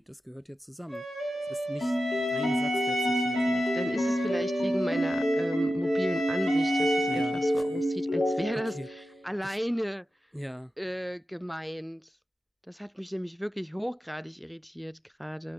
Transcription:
0.90 violin C#5
1.20 violin D5
1.81 marimba B3, violin E5
2.12 marimba G4
2.43 marimba B3, violin F#5
2.74 marimba G4
3.05 marimba B3
3.36 marimba B3, violin E5
3.66 marimba G4
3.98 marimba B3, violin C#5
4.29 marimba G4, violin D5
4.60 marimba B3
4.91 marimba C#4, violin E5
5.22 marimba A4
5.53 marimba C#4
5.84 marimba A4, violin E5
6.16 marimba C#4
6.47 marimba C#4, violin F#5
6.79 marimba A4
7.11 marimba C#4
7.42 marimba A4
7.75 marimba C#4
8.09 marimba F#4 A4
8.16 marimba C#5
8.21 marimba F#5

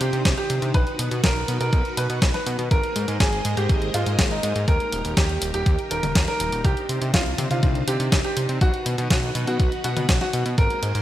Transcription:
Already playing: string machine D4 D#4 C5
0.01 analog synth bass C3, grand piano G4, closed hi-hat
0.13 analog synth bass C3, closed hi-hat
0.25 analog synth bass C2, kick, snare, closed hi-hat
0.37 grand piano G4, closed hi-hat
0.50 analog synth bass C3, closed hi-hat
0.62 analog synth bass C3, closed hi-hat
0.74 analog synth bass B1, string machine F#4 B4, grand piano B4, kick, closed hi-hat
0.87 closed hi-hat
0.99 analog synth bass B2, closed hi-hat
1.11 analog synth bass B2, closed hi-hat
1.23 analog synth bass B1, grand piano A#4, kick, snare, closed hi-hat
1.36 closed hi-hat
1.48 analog synth bass B2, closed hi-hat
1.60 analog synth bass B2, grand piano A#4, closed hi-hat
1.73 analog synth bass B1, kick, closed hi-hat
1.85 closed hi-hat
1.97 analog synth bass B2, grand piano B4, closed hi-hat
2.10 analog synth bass B2, closed hi-hat
2.22 analog synth bass B1, kick, snare, closed hi-hat
2.34 grand piano B4, snare, closed hi-hat
2.46 analog synth bass B2, closed hi-hat
2.59 analog synth bass B2, closed hi-hat
2.71 analog synth bass G#1, string machine G#3 G#4 A#4 C5 D#5, grand piano A#4, kick, closed hi-hat
2.83 closed hi-hat
2.96 analog synth bass G#2, closed hi-hat
3.08 analog synth bass G#2, closed hi-hat
3.20 analog synth bass G#1, grand piano G#4, kick, snare, closed hi-hat
3.33 closed hi-hat
3.45 analog synth bass G#2, closed hi-hat
3.57 analog synth bass G#2, grand piano G4, closed hi-hat
3.69 analog synth bass G#1, kick, closed hi-hat
3.82 closed hi-hat
3.94 analog synth bass G#2, grand piano F4, closed hi-hat
4.06 analog synth bass G#2, closed hi-hat
4.19 analog synth bass G#1, kick, snare, closed hi-hat
4.31 grand piano D#4, closed hi-hat
4.43 analog synth bass G#2, closed hi-hat
4.56 analog synth bass G#2, closed hi-hat
4.68 analog synth bass D#2, string machine D#4 G4, grand piano A#4, kick, closed hi-hat
4.80 closed hi-hat
4.92 analog synth bass D#1, closed hi-hat
5.05 analog synth bass D#1, closed hi-hat
5.17 analog synth bass D#2, grand piano G4, kick, snare, closed hi-hat
5.29 closed hi-hat
5.42 analog synth bass D#1, closed hi-hat
5.54 analog synth bass D#1, grand piano G4, closed hi-hat
5.66 analog synth bass D#2, kick, closed hi-hat
5.79 closed hi-hat
5.91 analog synth bass D#1, grand piano A#4, closed hi-hat
6.03 analog synth bass D#1, closed hi-hat, high tom
6.15 analog synth bass D#2, kick, snare, closed hi-hat
6.28 grand piano A#4, snare, closed hi-hat
6.40 analog synth bass D#1, closed hi-hat
6.52 analog synth bass D#1, closed hi-hat
6.65 analog synth bass C2, string machine D4 C5, grand piano G4, kick, closed hi-hat
6.77 closed hi-hat
6.89 analog synth bass C3, closed hi-hat
7.01 analog synth bass C3, closed hi-hat
7.14 analog synth bass C2, grand piano F4, kick, snare, closed hi-hat
7.26 closed hi-hat
7.38 analog synth bass C3, closed hi-hat, high tom
7.51 analog synth bass C3, grand piano F4, closed hi-hat
7.63 analog synth bass C2, kick, closed hi-hat, high tom
7.75 closed hi-hat
7.87 analog synth bass C3, grand piano G4, closed hi-hat
8.00 analog synth bass C3, closed hi-hat
8.12 analog synth bass C2, kick, snare, closed hi-hat
8.24 grand piano G4, closed hi-hat
8.37 analog synth bass C3, closed hi-hat
8.49 analog synth bass C3, closed hi-hat
8.61 analog synth bass B1, string machine F#4 B4, grand piano F#4, kick, closed hi-hat
8.74 closed hi-hat
8.86 analog synth bass B2, closed hi-hat
8.98 analog synth bass B2, closed hi-hat
9.10 analog synth bass B1, grand piano F#4, kick, snare, closed hi-hat
9.23 closed hi-hat
9.35 analog synth bass B2, closed hi-hat
9.47 analog synth bass B2, grand piano F#4, closed hi-hat
9.60 analog synth bass B1, kick, closed hi-hat
9.72 closed hi-hat
9.84 analog synth bass B2, grand piano F#4, closed hi-hat
9.97 analog synth bass B2, closed hi-hat, high tom
10.09 analog synth bass B1, kick, snare, closed hi-hat
10.21 grand piano F#4, snare, closed hi-hat
10.33 analog synth bass B2, closed hi-hat
10.46 analog synth bass B2, closed hi-hat
10.58 analog synth bass G#1, string machine G#3 G#4 A#4 C5 D#5, grand piano A#4, kick, closed hi-hat
10.70 closed hi-hat
10.83 analog synth bass G#2, closed hi-hat
10.95 analog synth bass G#2, closed hi-hat

